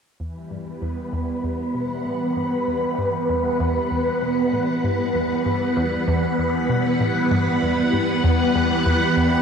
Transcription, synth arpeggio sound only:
0.20 E2
0.51 G2
0.82 E2
1.13 E2
1.44 E2
1.75 B2
2.06 A2
2.36 G2
2.68 E2
2.98 G2
3.29 E2
3.60 E2
3.91 E2
4.22 B2
4.53 A2
4.84 G2
5.15 E2
5.46 G2
5.77 E2
6.08 E2
6.39 E2
6.69 B2
7.00 A2
7.31 G2
7.62 E2
7.93 G2
8.24 E2
8.55 E2
8.86 E2
9.17 E2

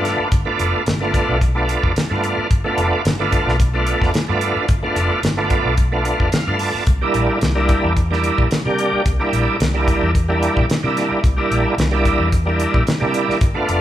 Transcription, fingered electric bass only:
Already playing: G2
0.19 muted fingered electric bass stroke
0.32 G1
0.60 F1
0.87 G1
1.29 B1
1.83 F1
1.96 muted fingered electric bass stroke
2.11 G2
2.38 muted fingered electric bass stroke
2.51 G1
2.78 F1
3.05 G1
3.47 B1
4.02 F1
4.29 G2
4.56 muted fingered electric bass stroke
4.69 G1
4.96 F1
5.23 G1
5.65 B1
6.20 F1
6.33 muted fingered electric bass stroke
6.47 G2
6.75 muted fingered electric bass stroke
6.87 C2
7.15 A#1
7.42 C2
7.84 E2
8.38 A#1
8.65 C3
8.93 muted fingered electric bass stroke
9.06 C2
9.33 A#1
9.60 C2
10.02 E2
10.57 A#1
10.83 C3
11.11 muted fingered electric bass stroke
11.24 C2
11.51 A#1
11.78 C2
12.20 E2
12.74 A#1
13.02 C3
13.29 muted fingered electric bass stroke
13.41 G1
13.69 F1

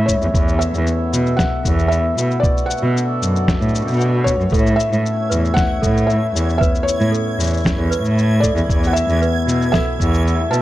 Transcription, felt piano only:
0.06 C#5
0.59 E5
1.37 F#5
1.88 E5
2.40 D5
2.66 F#5
4.24 C#5
4.76 E5
5.54 F#5
6.07 E5
6.58 E5
6.83 C#5
8.40 D5
8.87 F#5
8.93 E5
9.72 E5
10.51 A5

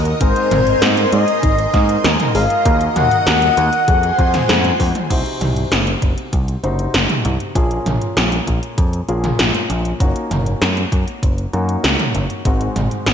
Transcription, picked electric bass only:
Already playing: D#2
0.21 G#1
0.51 G#1
0.82 G#2
1.13 G#2
1.43 G#1
1.74 G#2
2.04 D#2
2.35 G#1
2.66 D#2
2.96 D#2
3.27 D#2
3.57 D#2
3.88 F2
4.19 F2
4.49 F2
4.80 F2
5.10 C2
5.41 C2
5.72 F#1
6.02 F#1
6.33 C2
6.63 F#1
6.94 F#1
7.25 C2
7.55 A#1
7.86 A#1
8.17 A#1
8.47 A#1
8.78 F2
9.09 A#1
9.39 A#1
9.70 A#1
10.00 F#1
10.31 F#1
10.62 F#2
10.92 F#2
11.23 F#1
11.53 F#2
11.84 C#2
12.15 F#1
12.45 G#1
12.76 G#1
13.07 G#1

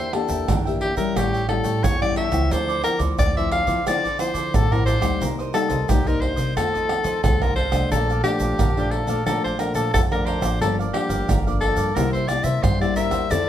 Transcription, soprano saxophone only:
Already playing: C5
0.14 A4
0.82 G4
0.97 A#4
1.17 G4
1.49 A4
1.84 C#5
2.02 D5
2.18 E5
2.52 C5
2.84 A#4
3.19 D5
3.37 E5
3.52 F5
3.88 D5
4.20 C5
4.55 A4
4.72 A#4
4.86 C5
5.54 A4
5.89 G4
6.07 A#4
6.22 C5
6.57 A4
7.24 A4
7.42 A#4
7.56 C5
7.92 A4
8.24 G4
8.91 A4
9.26 A4
9.44 C5
9.60 A#4
9.75 A4
9.94 A4
10.12 A#4
10.26 C5
10.62 A4
10.94 G4
11.61 A4
11.95 A#4
12.13 C5
12.28 D5
12.44 E5
12.63 C5
12.81 D5
12.97 E5
13.31 D5

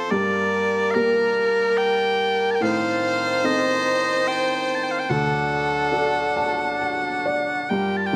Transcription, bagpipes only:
Already playing: C5
0.11 D5
0.91 A#4 F5
1.77 G5
2.51 A5
2.55 G5
2.62 F5
3.45 D#5
4.28 G5
4.75 A5
4.83 G5
4.91 F5
5.00 G5
5.10 F#5
7.70 G5
7.97 A5
8.06 G5

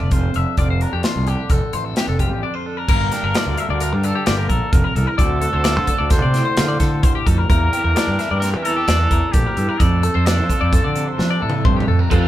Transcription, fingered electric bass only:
0.01 F1
0.35 F1
0.58 F1
0.93 F2
1.16 C2
1.50 F1
1.73 A1
2.08 F1
2.31 A1
2.89 G1
3.23 G1
3.46 D2
3.69 D2
3.92 G2
4.27 G1
4.50 A#1
4.73 F1
4.95 C2
5.19 D2
5.54 D2
5.77 D3
6.00 D2
6.23 C3
6.57 D3
6.81 D3
7.04 D2
7.27 F2
7.50 E2
7.84 E2
8.07 G2
8.31 G2
8.54 E3
8.88 E2
9.11 E2
9.34 A#1
9.57 G2
9.80 F2
10.15 F2
10.38 F3
10.61 F2
10.85 D3
11.19 F3
11.42 A2
11.65 G2
11.88 F2
12.12 F2

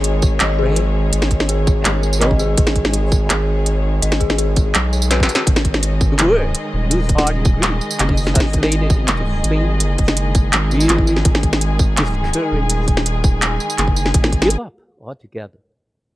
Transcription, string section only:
Already playing: D#3 G#3 G#4 C#5
5.47 D#3
5.57 D#5
5.68 G#3
5.83 G#4
11.34 G#5

